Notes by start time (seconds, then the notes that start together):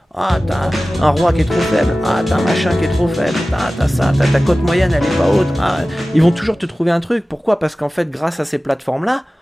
0.30 F#1 E3 F#3 A3 F#4, kick, closed hi-hat
0.41 E3
0.51 F#3, closed hi-hat
0.62 closed hi-hat
0.73 snare, clap, closed hi-hat
0.85 closed hi-hat
0.94 F#1 B3, closed hi-hat
1.17 E4, closed hi-hat
1.28 E3, kick
1.39 kick, closed hi-hat
1.50 E4 F#4 A4, muted upright bass stroke, snare
1.61 A1, snare, clap, closed hi-hat
1.73 snare
1.83 B3, kick, closed hi-hat
2.04 F#3, closed hi-hat
2.16 E3, closed hi-hat
2.26 F#2 F#3, closed hi-hat
2.38 E4 F#4 A4, closed hi-hat
2.48 snare, clap, closed hi-hat
2.70 F#1 B3 E4 F#4 A4, closed hi-hat
2.82 closed hi-hat
2.92 E4, kick, closed hi-hat
3.04 E3
3.14 closed hi-hat
3.26 snare
3.35 snare, clap, closed hi-hat
3.48 kick
3.58 B3, snare, closed hi-hat
3.69 closed hi-hat
3.79 C#2 C#3 B3 E4, kick, closed hi-hat
3.92 B2
4.01 C#3, closed hi-hat, low conga
4.13 closed hi-hat, low conga
4.23 snare, clap, closed hi-hat, high conga
4.36 closed hi-hat
4.45 C#2 G#3, closed hi-hat
4.67 B3, closed hi-hat
4.79 B2, kick
4.90 kick, closed hi-hat
5.01 C#4 E4 B4, muted upright bass stroke, snare
5.11 E2, snare, clap, closed hi-hat
5.23 snare
5.32 G#3, snare, closed hi-hat, high conga, low conga
5.55 A3, kick, closed hi-hat
5.67 F#3, snare
5.76 A1 A3, closed hi-hat, low conga
5.88 closed hi-hat, low conga
5.98 snare, clap, closed hi-hat, high conga
6.20 A1 C#4 E4 A4, closed hi-hat
6.32 closed hi-hat
6.43 F#4, kick, closed hi-hat
6.55 F#3
6.63 snare, closed hi-hat, high conga
6.76 closed hi-hat
6.86 snare, clap, closed hi-hat
6.97 kick
7.08 C#4, snare, closed hi-hat, high conga
7.20 closed hi-hat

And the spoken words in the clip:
Ah, t'as un roi qui est trop faible. Ah, t'as un machin qui est trop faible. T'as, t'as ça. T'as ta cote moyenne, elle est pas haute. Ah, ils vont toujours te trouver un truc. Pourquoi? Parce qu'en fait, grâce à ces plateformes-là,